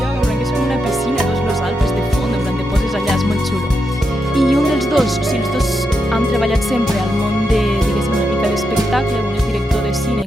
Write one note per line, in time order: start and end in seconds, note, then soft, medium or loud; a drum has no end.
0.00 0.21 A#1 medium
0.00 0.24 F#3 medium
0.00 0.25 F#3 soft
0.00 0.25 A#3 soft
0.00 0.24 D#4 soft
0.00 0.25 D#4 soft
0.00 0.25 F4 medium
0.00 0.24 F#4 soft
0.00 0.19 A#4 medium
0.00 0.23 A#4 medium
0.00 0.25 A#4 medium
0.00 0.14 C#5 medium
0.00 0.19 D#5 medium
0.00 3.99 A#5 medium
0.00 0.19 D#6 medium
0.14 0.22 C#5 medium
0.21 1.14 B1 medium
0.21 0.86 B2 medium
0.21 1.14 D3 soft
0.21 0.87 F#3 medium
0.21 1.14 B3 soft
0.21 0.85 B3 medium
0.21 0.53 D4 medium
0.21 0.86 D4 medium
0.21 0.86 F#4 medium
0.21 0.55 B4 medium
0.21 3.99 B4 medium
0.21 1.14 C#5 soft
0.21 0.88 C#5 medium
0.21 10.22 C#6 medium
0.21 kick loud
0.21 closed hi-hat medium
0.53 0.85 F#4 medium
0.53 0.86 D5 medium
0.53 closed hi-hat soft
0.84 1.18 B3 soft
0.84 1.18 D4 medium
0.84 1.17 F#4 soft
0.84 1.16 G#4 medium
0.84 1.18 F5 medium
0.84 closed hi-hat soft
0.89 1.17 C#5 medium
1.16 1.78 F#1 medium
1.16 1.82 B2 soft
1.16 1.82 F#3 soft
1.16 1.82 B3 soft
1.16 1.81 D4 medium
1.16 1.80 F#4 soft
1.16 1.26 B4 medium
1.16 1.80 C#5 medium
1.16 1.24 F#5 medium
1.16 cross-stick medium
1.16 closed hi-hat medium
1.48 1.79 G#4 medium
1.48 1.81 F5 medium
1.48 closed hi-hat soft
1.80 2.11 A#1 medium
1.80 2.12 B3 soft
1.80 2.12 D4 soft
1.80 2.13 F#4 soft
1.80 2.11 F#4 medium
1.80 2.12 C#5 medium
1.80 2.13 D5 medium
1.80 kick medium
1.80 closed hi-hat soft
2.12 3.04 B1 medium
2.12 2.76 B2 medium
2.12 2.55 D3 soft
2.12 2.76 F#3 medium
2.12 2.55 B3 soft
2.12 2.74 B3 medium
2.12 2.55 C#4 soft
2.12 2.75 D4 medium
2.12 3.36 D4 medium
2.12 2.76 F#4 medium
2.12 3.35 B4 medium
2.12 2.78 C#5 medium
2.12 kick loud
2.12 closed hi-hat medium
2.44 closed hi-hat soft
2.75 3.07 B3 medium
2.75 3.07 D4 medium
2.75 3.07 F#4 medium
2.75 3.06 C#5 medium
2.75 kick medium
2.75 closed hi-hat soft
3.07 3.67 F#1 medium
3.07 3.72 B2 medium
3.07 3.71 F#3 medium
3.07 3.71 B3 soft
3.07 3.71 D4 medium
3.07 3.70 F#4 medium
3.07 3.70 C#5 medium
3.07 cross-stick medium
3.07 closed hi-hat medium
3.39 closed hi-hat soft
3.70 4.00 B1 medium
3.70 4.02 B3 soft
3.70 4.02 D4 soft
3.70 4.03 F#4 soft
3.70 4.02 C#5 medium
3.70 kick medium
3.70 closed hi-hat soft
4.01 4.93 C#2 medium
4.01 4.65 C#3 medium
4.01 4.44 F3 soft
4.01 4.64 G#3 medium
4.01 4.45 G#3 soft
4.01 4.65 C#4 medium
4.01 4.32 C#4 medium
4.01 4.66 F4 medium
4.01 10.22 G#4 medium
4.01 4.66 G#4 medium
4.01 4.34 A#4 medium
4.01 10.22 C#5 medium
4.01 10.22 F5 medium
4.01 kick loud
4.01 closed hi-hat medium
4.32 4.42 F4 medium
4.32 4.39 C#5 medium
4.32 closed hi-hat soft
4.64 4.97 G#3 soft
4.64 4.97 C#4 soft
4.64 4.96 F4 medium
4.64 4.96 F#4 medium
4.64 4.97 D#5 medium
4.64 closed hi-hat medium
4.68 4.96 G#4 medium
4.95 5.57 G#1 medium
4.95 5.61 C#3 soft
4.95 5.26 F3 soft
4.95 5.26 G#3 soft
4.95 5.61 G#3 soft
4.95 5.61 C#4 soft
4.95 5.26 C#4 soft
4.95 5.60 F4 medium
4.95 5.59 G#4 medium
4.95 5.04 G#4 medium
4.95 5.01 F5 medium
4.95 closed hi-hat medium
4.99 snare medium
5.21 5.28 D5 medium
5.27 5.59 F#4 medium
5.27 5.60 D#5 medium
5.27 closed hi-hat soft
5.58 5.90 B1 medium
5.58 5.92 F4 soft
5.58 5.91 F4 medium
5.58 5.92 G#4 medium
5.58 5.92 C#5 medium
5.58 kick medium
5.58 closed hi-hat soft
5.63 5.92 C#4 soft
5.90 6.83 C#2 loud
5.90 6.55 C#3 medium
5.90 6.83 F3 soft
5.90 6.54 G#3 medium
5.90 6.83 G#3 soft
5.90 6.55 C#4 medium
5.90 6.84 C#4 medium
5.90 6.55 F4 medium
5.90 6.56 G#4 medium
5.90 7.14 A#4 medium
5.90 kick loud
5.90 closed hi-hat medium
6.24 closed hi-hat soft
6.55 6.87 G#3 medium
6.55 6.87 C#4 medium
6.55 6.86 F4 medium
6.55 6.85 G#4 medium
6.55 kick medium
6.55 closed hi-hat medium
6.87 7.46 G#1 medium
6.87 7.51 C#3 medium
6.87 7.51 G#3 medium
6.87 7.51 C#4 medium
6.87 7.50 F4 medium
6.87 7.48 G#4 medium
6.87 snare loud
6.87 closed hi-hat medium
7.19 closed hi-hat soft
7.50 7.80 B1 medium
7.50 7.81 C#4 medium
7.50 7.81 F4 medium
7.50 7.82 G#4 medium
7.50 kick medium
7.50 closed hi-hat soft
7.80 8.73 C#2 medium
7.80 8.45 C#3 medium
7.80 8.23 F3 soft
7.80 8.24 G#3 soft
7.80 8.43 G#3 medium
7.80 8.44 C#4 medium
7.80 8.24 C#4 soft
7.80 8.12 F4 medium
7.80 8.45 F4 medium
7.80 8.46 G#4 medium
7.80 8.14 B4 medium
7.80 kick loud
7.80 closed hi-hat medium
8.12 8.43 F4 medium
8.12 8.45 C#5 medium
8.12 closed hi-hat soft
8.44 8.76 G#3 medium
8.44 8.76 C#4 medium
8.44 8.75 F4 medium
8.44 8.75 F#4 medium
8.44 8.75 G#4 medium
8.44 8.77 D#5 medium
8.44 closed hi-hat medium
8.75 9.36 G#1 medium
8.75 9.41 C#3 medium
8.75 9.40 G#3 soft
8.75 9.40 C#4 medium
8.75 9.40 F4 medium
8.75 9.38 G#4 medium
8.75 9.68 G#4 medium
8.75 9.69 F5 medium
8.75 snare medium
8.75 closed hi-hat medium
9.08 closed hi-hat soft
9.39 9.69 B1 medium
9.39 9.71 C#4 soft
9.39 9.72 F4 soft
9.39 9.71 G#4 medium
9.39 kick medium
9.39 closed hi-hat soft
9.71 10.22 C#2 loud
9.71 10.22 C#3 medium
9.71 10.13 F3 soft
9.71 10.22 G#3 medium
9.71 10.14 G#3 soft
9.71 10.14 C#4 medium
9.71 10.22 C#4 medium
9.71 10.22 F4 medium
9.71 10.22 G#4 medium
9.71 10.22 F5 medium
9.71 kick loud
9.71 closed hi-hat medium
10.03 closed hi-hat medium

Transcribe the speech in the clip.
lloc, en plan que és com una piscina, veus los Alpes de fons, en plan te poses allà, és molt xulo. I un dels dos, o sigui, els dos han treballat sempre al món de, diguéssim, una mica l'espectacle, un és director de cine,